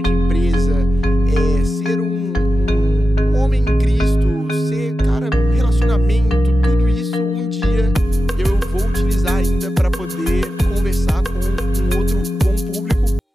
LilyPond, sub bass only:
\new Staff \with { instrumentName = "Sub bass" } { \clef bass \time 4/4 \key f \dorian \tempo 4 = 91 f,,4. g,,8 f,,8 r4 g,,8 | aes,,4. bes,,8 aes,,8 r4 aes,,16 r16 | bes,,4. c,8 bes,,8 r4 g,,8 | f,,4. g,,8 f,,8 r4 f,,16 r16 |
f,,4. g,,8 f,,8 r4 g,,8 | }